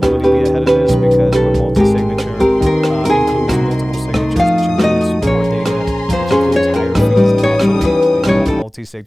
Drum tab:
HH |xxxxxxxx|xxxxxxxx|xxxxxxxx|xxxxxxxx|
SD |r--r--r-|--r--r--|r--r--r-|--r--r--|
BD |o---o--o|o--oo---|o--oo---|o--oo---|

HH |xxxxxxxx|
SD |r--r--r-|
BD |o---o--o|